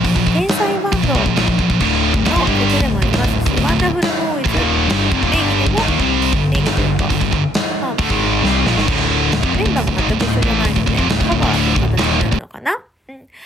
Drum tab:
CC |----------------|x---------------|----------------|----------------|
HH |o---o---o---o---|----o---o---o---|o---o---o---o---|o---o---o---o---|
SD |----o-------o---|----o-------o---|----o-------o---|----o-------o---|
BD |ooo-----oooo-ooo|o--o-oo--o-o-o-o|ooo-----oo----oo|o--o-oo--o-o-o-o|

CC |----------------|x---------------|----------------|
HH |o---o---o-------|----o---o---o---|o---o---o---o---|
SD |----o-------o-oo|----o-------o---|----o-------o---|
BD |ooo-----oo------|o----ooo-ooo--o-|oooo-ooo--o---oo|